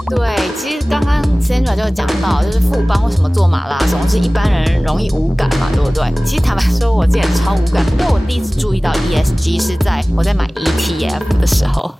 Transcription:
0.00 0.15 D2 loud
0.16 kick medium
0.28 cross-stick medium
0.38 snare loud
0.38 clap loud
0.38 closed hi-hat medium
0.49 cross-stick medium
0.59 closed hi-hat soft
0.71 closed hi-hat soft
0.81 1.22 D2 loud
0.81 closed hi-hat medium
0.92 cross-stick medium
1.02 kick loud
1.02 closed hi-hat medium
1.24 1.65 A#1 medium
1.24 kick loud
1.24 closed hi-hat medium
1.45 closed hi-hat soft
1.66 2.51 C2 loud
1.66 closed hi-hat medium
1.99 cross-stick medium
2.09 snare loud
2.09 clap medium
2.09 closed hi-hat medium
2.31 kick loud
2.31 closed hi-hat medium
2.42 closed hi-hat soft
2.52 3.15 A#1 loud
2.52 closed hi-hat medium
2.74 cross-stick medium
2.74 closed hi-hat soft
2.95 kick loud
2.95 closed hi-hat medium
3.16 3.58 F2 loud
3.16 closed hi-hat medium
3.38 closed hi-hat medium
3.71 cross-stick medium
3.81 4.65 A#1 loud
3.81 snare loud
3.81 clap medium
3.81 closed hi-hat medium
3.92 cross-stick medium
4.02 closed hi-hat medium
4.14 closed hi-hat soft
4.24 closed hi-hat medium
4.35 cross-stick medium
4.45 kick loud
4.45 closed hi-hat medium
4.66 5.08 D#1 loud
4.66 kick loud
4.66 closed hi-hat medium
4.88 closed hi-hat medium
5.09 5.93 F1 loud
5.09 closed hi-hat medium
5.42 cross-stick medium
5.52 snare loud
5.52 clap loud
5.52 closed hi-hat medium
5.74 kick loud
5.74 closed hi-hat medium
5.85 closed hi-hat soft
5.95 6.58 D#1 loud
5.95 closed hi-hat medium
6.17 cross-stick medium
6.17 closed hi-hat medium
6.38 kick loud
6.38 closed hi-hat medium
6.59 7.01 A#1 medium
6.59 closed hi-hat medium
6.81 closed hi-hat medium
7.02 7.86 A#1 loud
7.02 kick medium
7.14 cross-stick medium
7.24 snare loud
7.24 clap loud
7.24 closed hi-hat medium
7.35 cross-stick medium
7.45 closed hi-hat medium
7.57 closed hi-hat soft
7.67 closed hi-hat medium
7.78 snare medium
7.88 8.08 D#1 loud
7.88 kick loud
7.88 closed hi-hat medium
7.99 snare loud
8.09 8.51 D2 loud
8.09 kick loud
8.09 closed hi-hat medium
8.31 closed hi-hat medium
8.52 9.36 D#1 loud
8.52 closed hi-hat medium
8.85 cross-stick medium
8.95 snare loud
8.95 clap loud
8.95 closed hi-hat medium
9.16 kick loud
9.16 closed hi-hat medium
9.28 closed hi-hat soft
9.38 10.01 D2 loud
9.38 closed hi-hat medium
9.59 cross-stick medium
9.59 closed hi-hat medium
9.81 kick loud
9.81 closed hi-hat medium
10.02 10.43 A1 loud
10.02 closed hi-hat medium
10.24 closed hi-hat medium
10.57 cross-stick medium
10.66 11.51 D2 medium
10.66 snare loud
10.66 clap loud
10.66 closed hi-hat medium
10.78 cross-stick medium
10.88 closed hi-hat medium
11.00 closed hi-hat soft
11.09 closed hi-hat medium
11.21 cross-stick medium
11.31 kick loud
11.31 closed hi-hat medium
11.52 11.79 G1 medium
11.52 kick loud
11.52 closed hi-hat medium
11.74 closed hi-hat medium

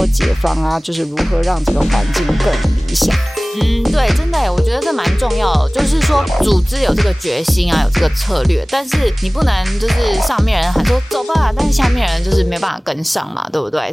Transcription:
0.00 0.21 F1 loud
0.22 0.69 G1 medium
0.22 kick loud
0.22 snare loud
0.22 clap loud
0.22 tambourine loud
0.46 open hi-hat loud
0.46 tambourine medium
0.70 tambourine medium
0.94 open hi-hat loud
0.94 tambourine medium
1.19 1.66 F1 loud
1.19 snare loud
1.19 clap loud
1.19 tambourine medium
1.43 open hi-hat loud
1.43 tambourine medium
1.56 open hi-hat medium
1.67 1.78 G1 loud
1.67 snare loud
1.67 open hi-hat medium
1.67 reverse cymbal medium
1.81 2.27 F1 loud
1.81 snare loud
1.81 open hi-hat medium
1.91 snare loud
1.91 clap medium
1.91 open hi-hat medium
1.91 open hi-hat loud
1.91 high tom medium
2.15 snare loud
2.15 snare medium
2.15 clap loud
2.15 tambourine medium
2.29 2.62 F1 loud
2.29 snare medium
2.29 mid tom medium
2.40 snare loud
2.40 open hi-hat loud
2.40 tambourine medium
2.53 snare soft
2.53 snare medium
2.64 2.99 F1 loud
2.64 kick loud
2.64 ride medium
2.64 tambourine medium
2.77 snare soft
2.88 open hi-hat loud
2.88 ride medium
2.88 tambourine medium
3.02 3.11 F1 medium
3.02 closed hi-hat soft
3.12 kick loud
3.12 snare loud
3.12 clap loud
3.12 open hi-hat medium
3.12 ride medium
3.37 4.05 G#4 medium
3.37 open hi-hat loud
3.37 ride medium
3.37 tambourine medium
3.50 closed hi-hat soft
3.61 3.83 F1 loud
3.61 kick loud
3.61 ride medium
3.61 tambourine loud
3.85 4.08 F1 loud
3.85 snare soft
3.85 open hi-hat loud
3.85 ride medium
3.85 tambourine medium
4.09 4.56 G1 medium
4.09 kick loud
4.09 snare loud
4.09 clap loud
4.09 ride medium
4.09 tambourine medium
4.33 open hi-hat loud
4.33 ride medium
4.33 tambourine medium
4.58 4.72 A#4 medium
4.58 kick loud
4.58 ride medium
4.58 tambourine medium
4.81 4.96 G#4 medium
4.81 open hi-hat loud
4.81 ride medium
4.81 tambourine medium
5.06 5.53 F1 loud
5.06 kick loud
5.06 snare loud
5.06 clap loud
5.06 ride medium
5.06 tambourine medium
5.30 5.39 A#4 medium
5.30 open hi-hat loud
5.30 ride medium
5.30 tambourine medium
5.43 5.51 A#4 medium
5.55 kick loud
5.55 ride medium
5.55 tambourine medium
5.68 closed hi-hat soft
5.79 6.01 F1 loud
5.79 clap medium
5.79 open hi-hat loud
5.79 ride medium
5.79 tambourine medium
6.03 6.25 F2 loud
6.03 kick loud
6.03 snare loud
6.03 clap loud
6.03 ride medium
6.03 tambourine medium
6.15 snare medium
6.27 6.38 F1 loud
6.27 open hi-hat loud
6.27 ride medium
6.27 tambourine medium
6.40 6.50 G#1 loud
6.51 6.87 F1 loud
6.51 kick loud
6.51 ride medium
6.51 tambourine medium
6.65 snare soft
6.76 open hi-hat loud
6.76 ride medium
6.76 tambourine medium
6.88 6.98 F1 loud
6.88 closed hi-hat soft
6.99 kick loud
6.99 snare loud
6.99 clap loud
6.99 open hi-hat medium
6.99 ride medium
7.24 open hi-hat loud
7.24 ride medium
7.24 tambourine medium
7.36 closed hi-hat soft
7.48 7.71 F1 medium
7.48 kick loud
7.48 ride medium
7.48 tambourine medium
7.72 7.95 F1 loud
7.72 snare soft
7.72 open hi-hat loud
7.72 ride medium
7.72 tambourine medium
7.96 8.43 G1 loud
7.96 kick loud
7.96 snare loud
7.96 clap loud
7.96 ride medium
7.96 tambourine medium
8.21 open hi-hat loud
8.21 ride medium
8.21 tambourine medium
8.45 kick loud
8.45 ride medium
8.45 tambourine loud
8.69 open hi-hat loud
8.69 ride medium
8.69 tambourine medium
8.93 9.40 F1 loud
8.93 kick loud
8.93 snare loud
8.93 clap loud
8.93 ride medium
8.93 tambourine medium
9.17 open hi-hat loud
9.17 ride medium
9.17 tambourine medium
9.41 9.88 F1 loud
9.41 kick loud
9.41 ride medium
9.41 tambourine medium
9.55 closed hi-hat soft
9.65 clap medium
9.65 open hi-hat loud
9.65 ride medium
9.65 tambourine medium
9.90 10.25 F1 loud
9.90 kick loud
9.90 snare loud
9.90 clap loud
9.90 ride medium
9.90 tambourine medium
10.02 snare medium
10.14 open hi-hat loud
10.14 ride medium
10.14 tambourine medium
10.38 10.74 F1 medium
10.38 kick loud
10.38 ride medium
10.38 tambourine medium
10.52 snare soft
10.63 open hi-hat loud
10.63 ride medium
10.63 tambourine medium
10.76 10.85 F1 medium
10.76 closed hi-hat soft
10.87 kick loud
10.87 snare loud
10.87 clap loud
10.87 open hi-hat medium
10.87 ride medium
11.11 11.79 G#4 medium
11.11 open hi-hat loud
11.11 ride medium
11.11 tambourine medium
11.24 closed hi-hat soft
11.35 11.58 F1 loud
11.35 kick loud
11.35 ride medium
11.35 tambourine medium
11.59 11.82 F1 loud
11.59 snare soft
11.59 open hi-hat loud
11.59 ride medium
11.59 tambourine medium
11.83 12.30 G1 loud
11.83 kick loud
11.83 snare loud
11.83 clap loud
11.83 ride medium
11.83 tambourine loud
12.08 open hi-hat loud
12.08 ride medium
12.08 tambourine medium
12.32 12.46 A#4 medium
12.32 kick loud
12.32 ride medium
12.32 tambourine medium
12.56 open hi-hat loud
12.56 ride medium
12.56 tambourine medium

